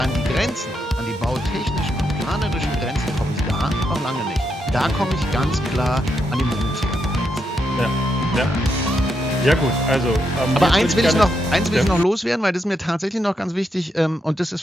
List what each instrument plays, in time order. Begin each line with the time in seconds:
0.03 picked electric bass G1, overdriven electric guitar G2 D3, kick, open hi-hat
0.08 lead electric guitar D5
0.15 picked electric bass G1, overdriven electric guitar G2 D3, kick
0.25 picked electric bass A#1, overdriven electric guitar A#2 F3, kick
0.30 lead electric guitar C#5
0.36 picked electric bass G1, overdriven electric guitar G2 D3, kick
0.47 lead electric guitar C5, snare, open hi-hat
0.75 lead electric guitar A#4
0.91 kick, open hi-hat
1.23 picked electric bass G1, overdriven electric guitar G2 D3, kick, snare
1.35 lead electric guitar A#5, snare, open hi-hat
1.44 picked electric bass G1, overdriven electric guitar G2 D3, kick
1.56 muted overdriven electric guitar stroke
1.66 picked electric bass G1, overdriven electric guitar G2 D3, kick
1.77 picked electric bass G1, overdriven electric guitar G2 D3, kick, open hi-hat
1.84 overdriven electric guitar G2, lead electric guitar G5
1.89 picked electric bass G1, overdriven electric guitar D3, kick
1.99 picked electric bass G1, overdriven electric guitar G2 D3, kick
2.03 lead electric guitar G5
2.09 picked electric bass G1, overdriven electric guitar G2 D3, kick
2.20 picked electric bass A#1, overdriven electric guitar A#2 F3, lead electric guitar A#5, snare, open hi-hat
2.31 picked electric bass G1, overdriven electric guitar G2 D3, kick
2.41 picked electric bass G1, overdriven electric guitar G2 D3, lead electric guitar G5, kick
2.52 picked electric bass G1, overdriven electric guitar G2 D3, kick
2.62 picked electric bass D2, overdriven electric guitar D3 A3, kick, open hi-hat
2.67 lead electric guitar F5
2.73 picked electric bass G1, overdriven electric guitar G2 D3, kick
2.84 muted distorted electric guitar stroke, muted overdriven electric guitar stroke, muted picked electric bass stroke
2.89 lead electric guitar G5
2.95 picked electric bass A#1, overdriven electric guitar A#2 F3, kick, snare
3.06 picked electric bass G1, overdriven electric guitar G2 D3, snare, open hi-hat
3.16 picked electric bass G1, overdriven electric guitar G2 D3, kick
3.27 muted distorted electric guitar stroke, muted overdriven electric guitar stroke, muted picked electric bass stroke
3.37 picked electric bass G1, overdriven electric guitar G2 D3, kick
3.49 picked electric bass G1, overdriven electric guitar G2 D3, lead electric guitar D6, kick, open hi-hat
3.60 picked electric bass G1, overdriven electric guitar G2 D3, kick
3.70 picked electric bass A#1, overdriven electric guitar A#2 F3, lead electric guitar D6, kick
3.80 picked electric bass G1, overdriven electric guitar G2 D3, kick
3.85 lead electric guitar C6
3.95 lead electric guitar A#5, snare, open hi-hat
4.07 lead electric guitar C6
4.16 lead electric guitar A#5
4.27 lead electric guitar G5
4.36 lead electric guitar F5, kick, open hi-hat
4.50 lead electric guitar G5
4.61 lead electric guitar F5
4.68 picked electric bass G1, overdriven electric guitar G2 D3, lead electric guitar D5, kick, snare
4.80 lead electric guitar C5, snare, open hi-hat
4.89 picked electric bass G1, overdriven electric guitar G2 D3, kick
4.93 lead electric guitar D5
5.00 lead electric guitar C#5, muted overdriven electric guitar stroke, muted distorted electric guitar stroke, muted picked electric bass stroke
5.10 picked electric bass G1, overdriven electric guitar G2 D3, lead electric guitar C5, kick
5.22 picked electric bass G1, overdriven electric guitar G2 D3, lead electric guitar A#4, kick, open hi-hat
5.32 picked electric bass G1, overdriven electric guitar G2 D3, lead electric guitar G4, kick
5.42 picked electric bass G1, overdriven electric guitar G2 D3, lead electric guitar G4, kick
5.54 picked electric bass G1, overdriven electric guitar G2 D3, kick
5.64 picked electric bass A#1, overdriven electric guitar A#2 F3, snare, open hi-hat
5.75 picked electric bass G1, overdriven electric guitar G2 D3, kick
5.86 picked electric bass G1, overdriven electric guitar G2 D3, kick
5.97 picked electric bass G1, overdriven electric guitar G2 D3, kick
6.07 picked electric bass D2, overdriven electric guitar D3 A3, kick, open hi-hat
6.18 picked electric bass G1, overdriven electric guitar G2 D3, kick
6.28 muted distorted electric guitar stroke, muted picked electric bass stroke, muted overdriven electric guitar stroke
6.34 lead electric guitar D6
6.40 picked electric bass A#1, overdriven electric guitar A#2 F3, kick
6.48 picked electric bass G1, overdriven electric guitar G2 D3, snare, open hi-hat
6.60 picked electric bass G1, overdriven electric guitar G2 D3, kick
6.70 muted overdriven electric guitar stroke, muted picked electric bass stroke, muted distorted electric guitar stroke, snare
6.82 picked electric bass G1, overdriven electric guitar G2 D3, kick
6.93 picked electric bass G1, overdriven electric guitar G2 D3, kick, open hi-hat
7.04 picked electric bass G1, overdriven electric guitar G2 D3, kick
7.14 picked electric bass A#1, overdriven electric guitar A#2 F3, lead electric guitar C6, kick
7.25 picked electric bass G1, overdriven electric guitar G2 D3, kick
7.36 lead electric guitar A#5, snare, open hi-hat
7.57 picked electric bass C2, overdriven electric guitar C3 G3 C4, lead electric guitar C6, kick
7.79 open hi-hat
8.22 picked electric bass A#1, overdriven electric guitar A#2 F3, high tom
8.33 picked electric bass C2, overdriven electric guitar C3 G3, snare
8.44 picked electric bass G1, overdriven electric guitar G2 D3, mid tom
8.55 picked electric bass A#1, overdriven electric guitar A#2 F3, floor tom
8.65 picked electric bass C2, overdriven electric guitar C3 G3 C4, kick, crash
8.86 picked electric bass C2, lead electric guitar D#5, open hi-hat
8.98 kick
9.09 picked electric bass C2, snare, open hi-hat
9.29 picked electric bass C2, overdriven electric guitar C3 G3 C4, open hi-hat
9.42 snare
9.51 picked electric bass C2, lead electric guitar F5, kick, open hi-hat
9.73 picked electric bass C2, open hi-hat
9.93 picked electric bass C2, snare, open hi-hat
10.14 picked electric bass F1, overdriven electric guitar F2 C3 F3, kick, open hi-hat
10.36 picked electric bass F1, lead electric guitar D5, open hi-hat
10.58 picked electric bass F1, lead electric guitar C5, open hi-hat
10.69 kick
10.79 picked electric bass F1, overdriven electric guitar F2 C3 F3, snare, open hi-hat
11.01 picked electric bass F1, lead electric guitar C5, open hi-hat
11.13 snare
11.22 picked electric bass F1, kick, open hi-hat
11.44 picked electric bass F1, open hi-hat
11.65 picked electric bass F2, snare, open hi-hat
11.85 picked electric bass D#2, overdriven electric guitar D#3 A#3 D#4, kick, crash